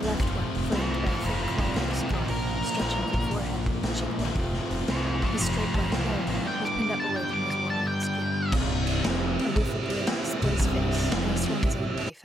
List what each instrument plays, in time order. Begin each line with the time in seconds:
Already playing: distorted electric guitar C2 G2 C3 G3 C4 E4
0.02 picked electric bass C1, snare, open hi-hat
0.20 picked electric bass F1, distorted electric guitar F2 C3 F3 A3 C4 F4, kick, open hi-hat
0.55 picked electric bass F1, open hi-hat
0.72 picked electric bass C2, lead electric guitar C5 D#5, snare, open hi-hat
0.92 lead electric guitar C5 D#5
1.06 distorted electric guitar F2 C3 F3 A3 C4 F4, lead electric guitar C5 D#5, kick, open hi-hat
1.24 picked electric bass F1, lead electric guitar A4 C5, open hi-hat
1.43 lead electric guitar A4 C5
1.58 picked electric bass F1, lead electric guitar A4 C5, kick, open hi-hat
1.76 picked electric bass C2, lead electric guitar D#4 G4, snare, open hi-hat
1.94 lead electric guitar D#4 G4
2.10 picked electric bass A#1, distorted electric guitar A#2 F3 A#3 D4 F4 A#4, lead electric guitar A#3 G4, kick, open hi-hat
2.28 picked electric bass A#1, lead electric guitar A#4, open hi-hat
2.62 open hi-hat
2.79 picked electric bass A#1, distorted electric guitar A#2 F3 A#3 D4 F4 A#4, snare, open hi-hat
3.13 picked electric bass A#1, kick, open hi-hat
3.31 picked electric bass A#1, open hi-hat
3.66 kick, open hi-hat
3.83 picked electric bass A#1, snare, open hi-hat
4.18 picked electric bass A#1, snare, open hi-hat
4.35 picked electric bass F1, distorted electric guitar F2 C3 F3 A3 C4 F4, kick, open hi-hat
4.54 snare
4.71 picked electric bass F1, open hi-hat
4.88 picked electric bass C2, lead electric guitar C5 D#5, snare, open hi-hat
5.07 lead electric guitar C5 D#5
5.22 distorted electric guitar F2 C3 F3 A3 C4 F4, lead electric guitar C5 D#5, kick, open hi-hat
5.40 picked electric bass F1, lead electric guitar A4 C5, open hi-hat
5.58 lead electric guitar A4 C5
5.74 picked electric bass F1, lead electric guitar A4 C5, kick, open hi-hat
5.92 picked electric bass C2, lead electric guitar D#4 G4, snare, open hi-hat
6.12 lead electric guitar D#4 G4
6.27 picked electric bass A1, lead electric guitar D#4 G4, open hi-hat
6.43 distorted electric guitar G2 D3 G3 B3 D4 G4, lead electric guitar G5
6.65 lead electric guitar D6
6.82 lead electric guitar D6
7.00 lead electric guitar A5
7.16 lead electric guitar G5
7.30 distorted electric guitar G2 D3 G3 B3 D4 G4, lead electric guitar D6
7.51 lead electric guitar D6
7.70 lead electric guitar A5
7.87 lead electric guitar G5
8.03 lead electric guitar G5
8.52 picked electric bass C1, distorted electric guitar C2, tonewheel organ C#4 F4 G#4 F5, kick, crash
8.71 tonewheel organ C4 E4 G4 E5
8.87 ride
9.04 picked electric bass F1, distorted electric guitar F2, snare, ride
9.39 ride
9.56 kick, ride
9.90 ride
10.07 snare, ride
10.42 picked electric bass C1, distorted electric guitar C2, ride
10.59 picked electric bass C1, distorted electric guitar C2, kick, ride
10.94 ride
11.11 picked electric bass F1, distorted electric guitar F2, snare, ride
11.46 ride
11.63 kick, ride
11.97 ride
12.06 snare